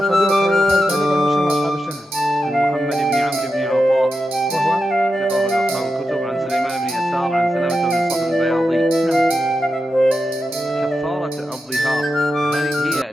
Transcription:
0.00 0.92 G3 medium
0.00 0.10 F6 loud
0.11 0.30 E6 loud
0.29 0.50 D6 loud
0.29 tambourine medium
0.50 0.83 F6 loud
0.69 tambourine medium
0.82 0.90 E6 medium
0.89 1.91 D3 medium
0.89 1.90 D6 loud
0.89 tambourine medium
1.50 tambourine medium
1.91 tambourine medium
2.11 3.27 D3 medium
2.11 2.44 A5 medium
2.11 tambourine medium
2.43 2.52 G5 medium
2.52 2.72 F5 medium
2.73 2.94 D5 medium
2.91 3.14 G5 medium
2.91 tambourine soft
3.12 3.31 F5 medium
3.12 tambourine soft
3.31 4.48 C3 medium
3.31 3.50 E5 medium
3.31 tambourine medium
3.51 3.72 D5 medium
3.71 4.10 C5 medium
4.11 4.30 E5 medium
4.11 tambourine soft
4.31 4.50 G5 medium
4.31 tambourine soft
4.50 5.72 G3 medium
4.50 4.83 A5 loud
4.50 tambourine medium
4.82 4.92 G5 medium
4.91 5.10 F5 medium
5.12 5.31 D5 medium
5.30 5.49 D5 medium
5.30 tambourine soft
5.49 5.70 F5 medium
5.49 tambourine soft
5.69 6.71 C3 medium
5.69 6.10 E5 medium
5.69 tambourine medium
6.09 6.29 D5 medium
6.30 6.49 E5 medium
6.50 6.70 F5 medium
6.50 tambourine soft
6.69 6.91 G5 medium
6.69 tambourine soft
6.89 8.07 F3 medium
6.89 7.21 A5 medium
6.89 tambourine medium
7.21 7.31 G5 medium
7.31 7.51 F5 medium
7.52 7.73 D5 medium
7.70 7.94 G5 medium
7.70 tambourine soft
7.90 8.11 F5 medium
7.90 tambourine soft
8.10 9.28 E3 medium
8.10 8.30 E5 medium
8.10 tambourine medium
8.31 8.52 D5 medium
8.51 8.70 B4 medium
8.71 8.90 D5 medium
8.91 9.10 E5 medium
8.91 tambourine soft
9.11 9.32 F5 medium
9.11 tambourine soft
9.30 10.49 C3 medium
9.30 9.61 G5 medium
9.30 tambourine medium
9.62 9.66 F5 medium
9.72 9.78 E5 medium
9.91 10.13 C5 medium
10.11 10.44 D5 medium
10.11 tambourine soft
10.32 tambourine soft
10.42 10.51 E5 medium
10.51 11.50 D3 medium
10.51 10.93 E5 medium
10.51 tambourine medium
10.92 11.32 D5 medium
11.32 tambourine soft
11.52 tambourine soft
11.72 12.88 D3 medium
11.72 12.00 A6 loud
11.72 tambourine medium
12.03 12.07 G6 medium
12.14 12.32 F6 loud
12.34 12.55 D6 loud
12.52 12.76 G6 loud
12.52 tambourine soft
12.72 12.95 F6 medium
12.72 tambourine medium
12.92 13.02 C3 medium
12.92 13.02 E6 loud
12.92 tambourine medium

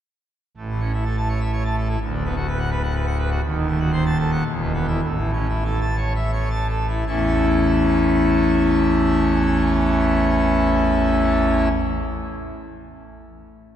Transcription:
0.57 1.97 A1 medium
0.57 1.97 A2 medium
0.69 0.80 E3 soft
0.80 0.92 C#4 medium
0.93 1.04 E4 medium
1.05 1.16 A4 medium
1.17 1.28 A5 medium
1.29 1.40 C#5 medium
1.40 1.51 E5 medium
1.52 1.63 C#5 medium
1.65 1.76 A5 medium
1.77 1.88 A4 medium
1.89 1.99 E4 medium
2.00 3.39 D1 medium
2.00 3.39 D2 medium
2.12 2.23 D3 medium
2.24 2.35 B3 medium
2.36 2.47 F#4 medium
2.48 2.59 B4 medium
2.59 2.70 F#5 medium
2.71 2.82 B4 medium
2.83 2.94 F#5 medium
2.95 3.06 B4 medium
3.07 3.18 F#5 medium
3.19 3.30 B4 medium
3.30 3.41 F#4 medium
3.43 4.42 D#1 medium
3.43 4.42 D#2 medium
3.55 3.66 D#3 medium
3.68 3.79 A3 medium
3.79 3.91 F#4 medium
3.92 4.04 C5 medium
4.06 4.17 A5 medium
4.19 4.31 A4 medium
4.32 4.43 F#5 medium
4.45 5.01 E1 medium
4.45 5.01 E2 medium
4.60 4.72 B2 medium
4.73 4.86 B3 medium
4.87 5.00 E4 medium
5.02 7.03 A1 medium
5.02 7.04 A2 medium
5.17 5.31 E3 soft
5.33 5.47 C#4 medium
5.49 5.63 E4 medium
5.65 5.79 A4 medium
5.81 5.96 A5 medium
5.97 6.13 C#5 medium
6.15 6.31 E5 medium
6.33 6.49 C#5 medium
6.50 6.67 A5 medium
6.69 6.86 A4 medium
6.88 7.04 E4 medium
7.07 11.68 A1 medium
7.07 11.68 E2 medium
7.07 11.68 E3 medium
7.07 11.68 A3 medium
7.07 11.68 C#4 soft
7.07 11.68 E4 medium

